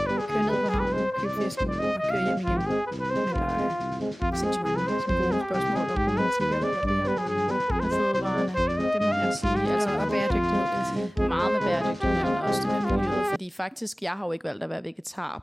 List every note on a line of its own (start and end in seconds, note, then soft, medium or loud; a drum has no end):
0.00 0.11 G1 medium
0.00 0.11 D5 medium
0.06 0.18 G3 medium
0.06 0.18 B3 medium
0.06 0.20 B4 medium
0.06 0.22 B4 medium
0.06 snare soft
0.18 0.26 G#4 medium
0.18 0.31 G#4 medium
0.18 snare soft
0.27 0.54 D2 medium
0.27 0.51 G#4 medium
0.27 snare soft
0.32 0.53 G#4 medium
0.42 snare soft
0.49 0.60 G3 medium
0.49 0.71 B4 medium
0.49 0.79 B4 medium
0.49 snare soft
0.53 0.62 B3 soft
0.65 snare soft
0.69 0.81 G#4 medium
0.74 0.98 F1 medium
0.74 0.88 G#4 medium
0.74 kick medium
0.79 0.94 B4 medium
0.86 0.95 B4 medium
0.86 snare soft
0.93 1.02 G#3 soft
0.93 1.04 C4 medium
0.93 1.12 C5 medium
0.93 1.15 C5 medium
0.97 snare soft
1.12 1.26 C5 medium
1.12 1.28 C5 medium
1.17 1.41 C2 medium
1.17 snare soft
1.25 1.48 D5 medium
1.25 1.49 D5 medium
1.25 snare soft
1.37 1.46 G#3 medium
1.37 1.48 C4 medium
1.37 snare soft
1.51 snare soft
1.57 1.84 F1 medium
1.57 1.63 C5 loud
1.57 1.65 C5 medium
1.57 kick medium
1.69 1.80 D5 medium
1.69 1.84 D5 medium
1.69 snare soft
1.79 1.90 G#3 medium
1.79 1.90 C4 medium
1.79 1.98 D#5 loud
1.79 2.04 D#5 medium
1.79 snare soft
1.99 2.12 D#5 medium
2.03 2.28 C2 medium
2.03 2.18 D#5 medium
2.03 snare soft
2.11 2.35 F5 medium
2.15 2.38 F5 medium
2.15 snare soft
2.25 2.34 G#3 medium
2.25 2.34 C4 medium
2.25 snare soft
2.36 snare soft
2.45 2.71 G#1 medium
2.45 2.59 F4 medium
2.45 kick medium
2.49 2.62 F4 medium
2.57 2.68 G4 medium
2.57 2.73 G4 medium
2.57 snare soft
2.66 2.78 G#3 medium
2.66 2.78 C4 medium
2.66 2.86 G#4 medium
2.66 snare soft
2.72 2.90 G#4 medium
2.87 2.89 B4 medium
2.91 3.15 C2 medium
2.91 2.94 B4 medium
2.91 snare soft
3.00 3.12 B4 medium
3.00 snare soft
3.04 3.15 B4 medium
3.10 3.22 C4 medium
3.10 3.34 C5 medium
3.10 3.39 C5 medium
3.15 3.23 G#3 medium
3.15 snare soft
3.26 snare soft
3.33 3.58 F1 loud
3.33 3.99 F4 medium
3.33 kick medium
3.38 4.01 F4 medium
3.48 snare soft
3.57 3.66 G#3 medium
3.57 3.66 C4 medium
3.57 snare soft
3.69 snare soft
3.78 4.02 C2 medium
3.78 snare soft
3.91 snare soft
4.00 4.09 G#3 medium
4.00 4.09 C4 soft
4.00 snare soft
4.11 snare soft
4.21 4.45 F2 medium
4.21 4.31 F4 medium
4.21 4.33 F4 medium
4.21 kick medium
4.32 4.46 G4 medium
4.32 snare soft
4.38 4.47 G4 soft
4.43 4.52 G#3 soft
4.43 4.52 C4 medium
4.43 4.64 G#4 medium
4.43 4.66 G#4 medium
4.43 snare soft
4.64 4.89 C2 medium
4.64 4.78 G#4 medium
4.64 4.81 G#4 medium
4.64 snare soft
4.76 4.89 B4 medium
4.76 4.91 B4 medium
4.76 snare soft
4.87 4.97 G#3 medium
4.87 4.96 C4 medium
4.87 5.07 C5 medium
4.87 5.10 C5 medium
4.87 snare soft
4.99 snare soft
5.08 5.33 F2 medium
5.08 5.33 C5 medium
5.08 kick medium
5.22 snare soft
5.31 5.40 G#3 medium
5.31 5.39 C4 medium
5.31 5.46 G#4 medium
5.31 5.43 G#4 medium
5.31 snare soft
5.41 5.52 G4 medium
5.41 5.54 G4 medium
5.53 5.76 C2 medium
5.53 5.77 G4 medium
5.53 snare soft
5.57 5.78 G4 medium
5.64 snare soft
5.74 5.83 G#3 medium
5.74 5.83 C4 medium
5.74 5.98 G#4 medium
5.74 6.00 G#4 medium
5.74 snare soft
5.88 snare soft
5.96 6.19 G#2 loud
5.96 6.09 G4 medium
5.96 6.11 G4 medium
5.96 kick medium
6.07 6.19 G#4 medium
6.07 6.22 G#4 medium
6.07 snare soft
6.16 6.26 G#3 medium
6.16 6.27 C4 medium
6.16 6.39 B4 medium
6.16 snare soft
6.20 6.41 B4 medium
6.39 6.63 D#2 medium
6.39 6.54 B4 medium
6.39 6.55 B4 medium
6.39 snare soft
6.51 6.65 C5 medium
6.51 6.64 C5 medium
6.51 snare soft
6.60 6.69 G#3 medium
6.60 6.70 C4 medium
6.60 6.83 D5 medium
6.60 6.84 D5 medium
6.60 snare soft
6.72 snare soft
6.83 7.07 G2 medium
6.83 7.06 D5 medium
6.83 7.09 D5 medium
6.83 kick medium
7.04 7.15 G3 soft
7.04 7.14 B3 medium
7.04 7.15 B4 medium
7.04 7.19 B4 medium
7.04 snare soft
7.14 7.24 G#4 medium
7.14 snare soft
7.18 7.27 G#4 medium
7.24 7.50 G2 medium
7.24 7.49 G#4 medium
7.24 snare soft
7.29 7.52 G#4 medium
7.37 snare soft
7.48 7.56 G3 medium
7.48 7.58 B3 medium
7.48 7.70 B4 medium
7.48 7.73 B4 medium
7.48 snare soft
7.59 snare soft
7.68 7.94 F2 medium
7.68 7.80 G#4 medium
7.68 7.81 G#4 medium
7.68 kick medium
7.78 7.85 C5 soft
7.78 7.86 C5 medium
7.78 snare soft
7.83 7.94 B4 medium
7.83 7.93 B4 medium
7.90 7.99 G#3 soft
7.90 8.02 C4 medium
7.90 8.13 C5 medium
7.90 8.14 C5 medium
7.90 snare soft
8.14 8.38 C2 medium
8.14 8.19 C5 medium
8.14 snare soft
8.24 8.45 D5 medium
8.24 8.46 D5 medium
8.24 snare soft
8.34 8.43 G#3 medium
8.34 8.45 C4 medium
8.34 snare soft
8.47 snare soft
8.55 8.81 F2 loud
8.55 8.69 C5 loud
8.55 8.70 C5 medium
8.55 kick medium
8.68 8.79 D5 medium
8.68 8.82 D5 medium
8.68 snare soft
8.77 8.87 G#3 medium
8.77 8.88 C4 medium
8.77 8.99 D#5 medium
8.77 9.01 D#5 medium
8.77 snare soft
9.00 9.24 G2 medium
9.00 9.13 D#5 medium
9.00 9.15 D#5 medium
9.00 snare soft
9.12 9.33 F5 medium
9.12 9.34 F5 medium
9.12 snare soft
9.22 9.31 G#3 medium
9.22 9.31 C4 medium
9.22 snare soft
9.35 snare soft
9.43 9.67 G#2 loud
9.43 9.55 F4 medium
9.43 9.58 F4 loud
9.43 kick medium
9.54 9.67 G4 medium
9.54 snare soft
9.65 9.74 G#3 medium
9.65 9.75 C4 medium
9.65 9.87 G#4 medium
9.65 9.86 G#4 medium
9.65 snare soft
9.86 10.11 D#2 medium
9.86 10.00 G#4 medium
9.86 snare soft
9.98 10.08 B4 medium
9.98 10.09 B4 medium
9.98 snare soft
10.08 10.17 G#3 medium
10.08 10.18 C4 medium
10.08 10.33 C5 medium
10.08 10.32 C5 medium
10.08 snare soft
10.20 snare soft
10.30 10.54 F2 loud
10.30 10.95 F4 loud
10.30 10.96 F4 medium
10.30 kick loud
10.43 snare soft
10.51 10.60 G#3 soft
10.51 10.62 C4 medium
10.51 snare soft
10.65 snare soft
10.73 10.97 C2 medium
10.73 snare soft
10.86 snare soft
10.95 11.04 G#3 medium
10.95 11.04 C4 soft
10.95 snare soft
11.17 11.41 F2 medium
11.17 11.26 G#3 medium
11.17 11.27 C4 medium
11.17 11.28 G#4 medium
11.17 kick loud
11.29 11.39 B4 medium
11.29 11.40 B4 medium
11.38 11.49 G#3 medium
11.38 11.48 C4 medium
11.38 11.60 C5 medium
11.38 11.62 C5 medium
11.38 snare soft
11.59 11.85 C2 medium
11.59 11.69 G#3 medium
11.59 11.69 C4 medium
11.59 11.71 B4 medium
11.59 11.73 B4 medium
11.59 snare soft
11.70 11.80 C5 medium
11.70 11.82 C5 medium
11.70 snare soft
11.80 11.91 G#3 medium
11.80 11.90 C4 medium
11.80 11.90 G#4 medium
11.80 11.92 G#4 medium
11.80 snare soft
11.93 snare soft
12.01 12.28 F2 medium
12.01 12.12 G#3 medium
12.01 12.12 C4 medium
12.01 12.25 G4 medium
12.01 12.26 G4 medium
12.01 kick medium
12.14 snare soft
12.23 12.33 G#3 medium
12.23 12.33 C4 medium
12.23 12.41 F4 medium
12.23 12.44 F4 medium
12.23 snare soft
12.42 12.54 G#3 medium
12.42 12.66 G4 medium
12.46 12.70 C2 medium
12.46 12.55 C4 medium
12.46 snare soft
12.58 snare soft
12.64 12.76 G#3 medium
12.64 12.77 C4 medium
12.64 12.90 G#4 medium
12.64 12.86 G#4 medium
12.68 snare soft
12.80 snare soft
12.85 12.97 B3 medium
12.85 12.97 F4 medium
12.85 12.98 F4 medium
12.89 13.14 G2 medium
12.89 12.98 G3 medium
12.89 kick medium
12.97 13.09 G4 medium
13.02 snare soft
13.07 13.19 G3 medium
13.07 13.20 B3 medium
13.07 13.30 G#4 medium
13.07 13.31 G#4 medium
13.07 snare soft
13.28 13.36 G3 medium
13.28 13.36 G4 medium
13.32 13.36 D2 loud
13.32 13.36 B3 medium